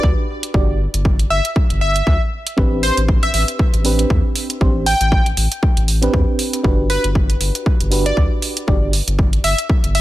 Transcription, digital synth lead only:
1.30 E5
1.81 E5
2.83 C5
3.23 E5
3.34 E5
4.86 G5
6.90 B4
8.06 D5
9.44 E5
9.95 E5

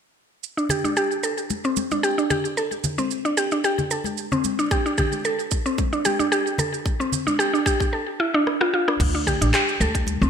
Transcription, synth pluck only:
0.57 D4
0.70 G4
0.84 D4
0.97 G4
1.23 A4
1.65 C4
1.92 D4
2.03 G4
2.18 D4
2.30 G4
2.57 A4
2.98 C4
3.25 D4
3.37 G4
3.52 D4
3.64 G4
3.91 A4
4.32 C4
4.59 D4
4.71 G4
4.86 D4
4.98 G4
5.25 A4
5.66 C4
5.93 D4
6.05 G4
6.19 D4
6.32 G4
6.59 A4
7.00 C4
7.27 D4
7.39 G4
7.54 D4
7.66 G4
7.93 A4
8.20 E4
8.34 D4
8.61 F4
8.74 F4
8.88 D4
9.15 D4
9.27 G4
9.41 D4
9.54 G4
9.81 A4
10.22 C4

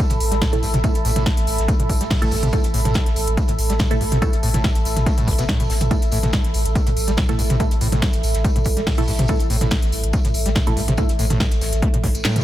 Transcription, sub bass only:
0.11 A1
0.20 A1
0.32 A1
0.53 A1
0.63 A1
0.74 A1
0.95 A1
1.05 A1
1.16 A1
1.37 A1
1.47 A1
1.58 A1
1.80 A1
1.89 A1
2.01 A1
2.22 A1
2.32 A1
2.43 A1
2.64 A1
2.74 A1
2.85 A1
3.06 A1
3.16 A1
3.27 A1
3.49 A1
3.59 A1
3.70 A1
3.91 A1
4.01 A1
4.12 A1
4.33 A1
4.43 A1
4.54 A1
4.75 A1
4.85 A1
4.97 A1
5.18 A1
5.28 A1
5.39 A1
5.60 A1
5.70 A1
5.81 A1
6.02 A1
6.12 A1
6.23 A1
6.45 A1
6.54 A1
6.66 A1
6.87 A1
6.97 A1
7.08 A1
7.29 A1
7.39 A1
7.50 A1
7.71 A1
7.81 A1
7.92 A1
8.13 A1
8.23 A1
8.35 A1
8.56 A1
8.66 A1
8.77 A1
8.98 A1
9.08 A1
9.19 A1
9.40 A1
9.50 A1
9.61 A1
9.82 A1
9.92 A1
10.03 A1
10.25 A1
10.34 A1
10.46 A1
10.67 A1
10.77 A1
10.88 A1
11.09 A1
11.19 A1
11.30 A1
11.51 A1
11.61 A1
11.72 A1
11.94 A1
12.04 A1
12.15 A1

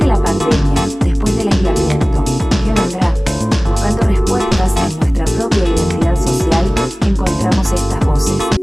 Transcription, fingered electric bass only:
0.01 G1
0.26 G2
0.40 muted fingered electric bass stroke
0.51 G1
0.77 G2
1.27 A#1
1.41 muted fingered electric bass stroke
1.51 G2
1.77 D2
2.02 C2
2.27 C3
2.40 muted fingered electric bass stroke
2.51 C2
2.77 C3
3.27 D2
3.40 A2
3.65 G1
4.02 G1
4.27 G2
4.41 muted fingered electric bass stroke
4.52 G1
4.77 G2
5.26 A#1
5.77 F2
6.01 C2
6.26 C3
6.41 muted fingered electric bass stroke
6.51 C2
6.76 C3
7.26 D2
7.40 A2
7.65 G1
8.01 G1
8.27 G2
8.40 muted fingered electric bass stroke
8.52 G1

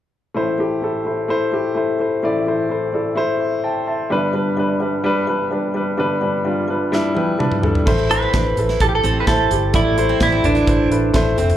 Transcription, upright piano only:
0.34 A1 A2 A3 E4 C5
0.58 A3 E4 G4
0.82 A3 E4 A4
1.05 A3 E4 C5
1.28 A3 E4 C5
1.52 A3 E4 G4
1.75 A3 E4 C5
1.99 A3 E4 C5
2.23 A1 A2 A3 E4 D5
2.46 A3 E4 C5
2.69 A3 E4 C5
2.93 A3 E4 A4 D5
3.15 A3 E4 C5 E5
3.40 C6
3.64 G5 A5
3.87 E5 A5
4.10 G1 G2 G3 D4 B4
4.33 G3 D4 B4
4.57 G3 D4 B4
4.80 G3 D4 B4
5.04 G3 D4 B4
5.27 G3 D4 B4
5.51 G3 D4 B4
5.74 G3 D4 B4
5.98 G1 G2 G3 D4 B4
6.21 G3 D4 B4
6.45 G3 D4 F4
6.68 G3 D4 B4
6.92 G3 D4 E4
7.15 G3 D4 B4 G5
7.38 G3 D4 B4 A5
7.62 G3 D4 A4
7.86 A2 A3 E4 C5
8.10 A3 E4 C5
8.33 A3 E4 C5
8.57 A3 E4 A4
8.80 A3 E4 G4
9.03 A3 E4 C5
9.27 A3 E4 C5
9.50 A3 E4 G4
9.73 A2 A3 E4 D5
9.97 A3 E4 C5
10.20 A3 E4 D5
10.44 A3 E4 B4
10.67 A3 E4 C5
10.90 A3 E4 B4
11.14 A3 E4 C5
11.37 A3 E4 C5

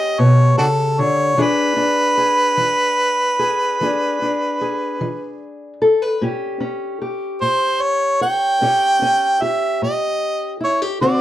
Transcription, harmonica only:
Already playing: D#5
0.19 C#5
0.58 D4 F#4 A4
1.01 C#5
1.42 B4
7.41 C5
7.82 C#5
8.22 G5
9.42 E5
9.83 D#5
10.64 C#5
11.02 D5

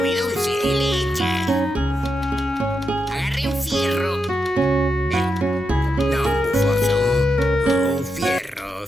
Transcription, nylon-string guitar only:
0.36 F#4
0.63 C#4
1.20 F#4
1.48 C#4
1.75 G#4
2.03 C#4
2.32 G#4
2.60 C#4
2.88 G#4
3.44 C#4
3.72 C#4
4.28 F#4
4.56 C#4
5.13 F#4
5.41 C#4
5.69 G#4
5.97 C#4
6.25 G#4
6.53 C#4
6.82 G#4
7.38 C#4
7.66 C#4
8.22 F#4

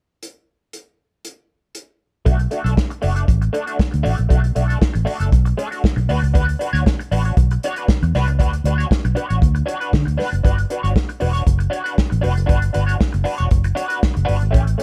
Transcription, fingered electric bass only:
2.26 B1
2.65 B1
3.04 F#1
3.29 A1
3.94 D2
4.05 A1
4.19 A#1
4.31 B1
4.56 B1
4.95 A1
5.20 F#1
5.33 B1
5.97 B1
6.09 D2
6.22 C#2
6.35 D2
6.73 D2
7.12 A1
7.37 B1
8.03 E2
8.14 C2
8.27 C#2
8.40 D2
8.64 D2
9.05 B1
9.30 A1
9.43 D2
9.94 D3
10.07 D2
10.32 F#1
10.45 G1
10.84 G1
11.22 E1
11.47 F#1
12.12 A1
12.24 F1
12.37 F#1
12.50 G1
12.75 G1
13.14 F#1
13.40 E1
13.52 F#1
14.17 F#1
14.29 G1
14.42 G#1
14.55 A1

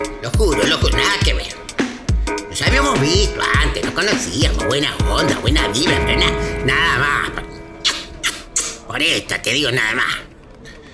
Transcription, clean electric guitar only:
0.52 D#4 E4 G#4 B4
0.92 D#4 E4 G#4 B4
2.27 D#4 E4 G#4 B4
2.67 D#4 E4 G#4 B4
4.60 D#4 E4 G#4 C#5
4.99 D#4 E4 G#4 B4
5.18 D#4 E4 G#4 C#5
5.58 D#4 E4 G#4 B4
5.86 D#4 E4 G#4 B4

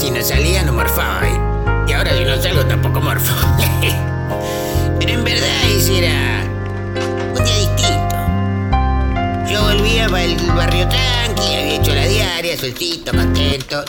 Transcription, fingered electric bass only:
Already playing: C#2
0.34 C#2
1.22 G#1
1.66 G#1
2.10 G1
2.54 F1
3.42 F1
4.75 F1
5.63 G1
7.39 G1
8.27 G2
8.71 C2
9.16 F1
9.61 G1
10.49 G1
11.81 G1
13.13 F1

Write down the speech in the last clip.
si no salía no morfaba y, y ahora si no salgo tampoco morfo. Pero en verdad ese era un día distinto. Yo volvía para el barrio tranqui, había hecho la diaria, solcito, contento,